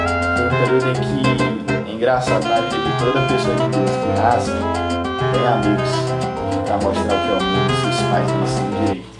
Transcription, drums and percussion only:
0.07 high conga, low agogo, maracas
0.21 high conga, maracas
0.36 high conga, low agogo, maracas
0.50 high conga, low conga, low agogo, maracas
0.65 high conga, low agogo, maracas
0.80 high conga, maracas
0.95 high conga, low timbale, low agogo, maracas
1.09 high conga, low agogo, maracas
1.24 high conga, high timbale, maracas
1.38 high conga, high timbale, maracas
1.68 high conga, high timbale, maracas
2.27 high conga, high timbale, maracas
2.41 high conga, low agogo, maracas
2.56 high conga, maracas
2.70 high conga, low agogo, maracas
2.85 high conga, low conga, low agogo, maracas
2.99 high conga, low conga, low agogo, maracas
3.15 high conga
3.28 high conga, low agogo, maracas
3.43 high conga, low agogo, maracas
3.57 high conga, maracas
3.73 high conga, low agogo, maracas
3.87 high conga, low agogo, maracas
4.02 maracas
4.16 high conga, low agogo, maracas
4.31 high conga, low agogo, maracas
4.45 high conga, maracas
4.60 maracas
4.75 low agogo, maracas
4.90 high conga, maracas
5.04 high conga, low agogo, maracas
5.18 high conga, low conga, low agogo, maracas
5.33 high conga, low agogo, maracas
5.49 high conga
5.63 high conga, low agogo, maracas
5.78 high conga, low agogo, maracas
5.93 high conga, maracas
6.07 high conga, low agogo, maracas
6.21 high conga, low agogo, maracas
6.37 maracas
6.52 high conga, high timbale, low agogo, maracas
6.66 high conga, low agogo, maracas
6.81 high conga, low timbale, maracas
6.96 low timbale, maracas
7.10 high conga, low agogo, maracas
7.25 high conga
7.39 high conga, low agogo, maracas
7.54 high conga, low conga, low agogo, maracas
7.68 high conga, low conga, low agogo, maracas
7.83 high conga, maracas
7.98 high conga, low timbale, low agogo, maracas
8.13 high conga, low agogo, maracas
8.28 maracas
8.41 high conga, low agogo
8.57 high conga, low agogo, maracas
8.72 maracas
8.86 high conga, low agogo, maracas

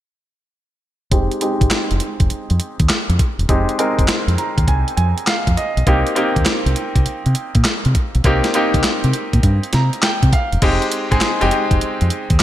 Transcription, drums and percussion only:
1.12 kick, closed hi-hat
1.31 closed hi-hat
1.41 closed hi-hat
1.61 kick, closed hi-hat
1.70 snare, clap, closed hi-hat
1.91 closed hi-hat
2.00 closed hi-hat
2.20 kick, closed hi-hat
2.30 closed hi-hat
2.50 closed hi-hat
2.60 closed hi-hat
2.80 kick, closed hi-hat
2.89 snare, clap, closed hi-hat
3.10 closed hi-hat
3.19 kick, closed hi-hat
3.39 closed hi-hat
3.49 kick, closed hi-hat
3.69 closed hi-hat
3.79 closed hi-hat
3.99 kick, closed hi-hat
4.08 snare, clap, closed hi-hat
4.28 closed hi-hat
4.38 closed hi-hat
4.58 kick, closed hi-hat
4.68 kick, closed hi-hat
4.88 closed hi-hat
4.97 closed hi-hat
5.18 closed hi-hat
5.27 snare, clap, closed hi-hat
5.47 kick, closed hi-hat
5.57 closed hi-hat
5.77 closed hi-hat
5.87 kick, closed hi-hat
6.07 closed hi-hat
6.16 closed hi-hat
6.36 kick, closed hi-hat
6.45 snare, clap, closed hi-hat
6.66 closed hi-hat
6.76 closed hi-hat
6.96 kick, closed hi-hat
7.06 closed hi-hat
7.26 closed hi-hat
7.35 closed hi-hat
7.55 kick, closed hi-hat
7.64 snare, clap, closed hi-hat
7.85 closed hi-hat
7.95 kick, closed hi-hat
8.15 closed hi-hat
8.24 kick, closed hi-hat
8.44 snare, closed hi-hat
8.54 closed hi-hat
8.74 kick, closed hi-hat
8.83 snare, clap, closed hi-hat
9.04 closed hi-hat
9.13 closed hi-hat
9.33 kick, closed hi-hat
9.43 kick, closed hi-hat
9.63 closed hi-hat
9.73 snare, closed hi-hat
9.93 closed hi-hat
10.02 snare, clap, closed hi-hat
10.23 kick, closed hi-hat
10.33 kick, closed hi-hat
10.53 closed hi-hat
10.62 kick, closed hi-hat, crash
10.82 closed hi-hat
10.92 closed hi-hat
11.12 kick, closed hi-hat
11.21 snare, clap, closed hi-hat
11.41 closed hi-hat
11.51 closed hi-hat
11.71 kick, closed hi-hat
11.81 closed hi-hat
12.01 closed hi-hat
12.10 closed hi-hat
12.30 kick, closed hi-hat
12.39 clap

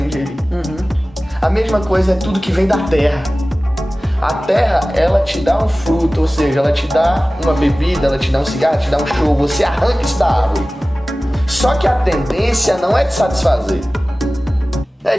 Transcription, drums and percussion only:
0.12 closed hi-hat, low conga, shaker
0.26 low woodblock, shaker
0.38 kick, shaker
0.64 closed hi-hat, shaker
0.78 low conga, shaker
0.90 kick, shaker
1.17 closed hi-hat, shaker
1.30 shaker
1.43 kick, shaker
1.56 low woodblock
1.69 closed hi-hat, low conga, shaker
1.82 shaker
1.95 kick, shaker
2.21 closed hi-hat, low conga, shaker
2.34 low woodblock, shaker
2.47 kick, shaker
2.73 closed hi-hat, shaker
2.87 low conga, shaker
2.99 kick, shaker
3.25 closed hi-hat, shaker
3.39 shaker
3.51 kick, shaker
3.77 closed hi-hat, shaker
3.91 shaker
4.03 kick, shaker
4.30 closed hi-hat, low conga, shaker
4.43 low woodblock, shaker
4.56 kick, shaker
4.82 closed hi-hat, shaker
4.95 low conga, shaker
5.08 kick, shaker
5.34 closed hi-hat, shaker
5.48 shaker
5.60 kick, shaker
5.74 low woodblock
5.86 closed hi-hat, low conga, shaker
6.00 shaker
6.12 kick, shaker
6.38 closed hi-hat, low conga, shaker
6.52 low woodblock, shaker
6.64 kick, shaker
6.90 closed hi-hat, shaker
7.04 low conga, shaker
7.16 kick, shaker
7.43 closed hi-hat, shaker
7.56 shaker
7.69 kick, shaker
7.95 closed hi-hat, shaker
8.08 shaker
8.21 kick, shaker
8.47 closed hi-hat, low conga, shaker
8.61 low woodblock, shaker
8.73 kick, shaker
8.99 closed hi-hat, shaker
9.13 low conga, shaker
9.25 kick, shaker
9.51 closed hi-hat, shaker
9.65 shaker
9.77 kick, cross-stick, shaker
9.91 low woodblock
10.03 closed hi-hat, low conga, shaker
10.17 shaker
10.30 kick, shaker
10.56 closed hi-hat, low conga, shaker
10.69 low woodblock, shaker
10.82 kick, shaker
11.08 closed hi-hat, shaker
11.21 low conga, shaker
11.34 kick, shaker
11.60 closed hi-hat, shaker
11.74 shaker
11.86 kick, cross-stick, shaker
12.12 closed hi-hat, shaker
12.26 shaker
12.38 kick, shaker
12.64 closed hi-hat, low conga, shaker
12.78 low woodblock, shaker
12.90 kick, shaker
13.16 closed hi-hat, shaker
13.30 low conga, shaker
13.43 kick, shaker
13.69 closed hi-hat, shaker
13.82 shaker
13.95 kick, cross-stick, shaker
14.08 low woodblock
14.21 closed hi-hat, low conga, shaker
14.34 shaker
14.47 kick, shaker
14.73 closed hi-hat, low conga, shaker

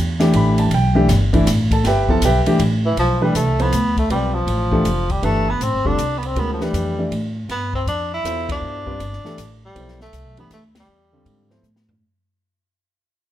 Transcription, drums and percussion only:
0.20 snare, ride
0.33 ride
0.58 ride
0.71 ride
1.09 snare, hi-hat pedal, ride
1.33 kick, ride
1.47 snare, hi-hat pedal, ride
1.71 kick, ride
1.84 snare, ride
2.09 kick
2.22 hi-hat pedal, ride
2.46 ride
2.59 ride
2.97 ride
3.35 hi-hat pedal, ride
3.59 ride
3.72 hi-hat pedal, ride
3.97 kick, ride
4.10 ride
4.48 ride
4.72 kick
4.85 hi-hat pedal, ride
5.09 kick, ride
5.23 ride
5.61 hi-hat pedal, ride
5.85 kick
5.98 hi-hat pedal, ride
6.23 ride
6.36 ride
6.61 snare
6.74 hi-hat pedal, ride
7.12 ride
7.49 snare, ride
7.73 kick
7.87 hi-hat pedal, ride
8.25 hi-hat pedal, ride
8.49 kick, ride
8.87 kick
9.00 hi-hat pedal, ride
9.13 snare
9.25 snare
9.38 hi-hat pedal, ride
9.76 ride
9.88 snare
10.01 snare
10.13 hi-hat pedal, ride
10.37 ride
10.50 snare, hi-hat pedal, ride
10.75 snare, ride
11.26 ride
11.50 snare
11.64 hi-hat pedal
11.76 snare
11.89 floor tom

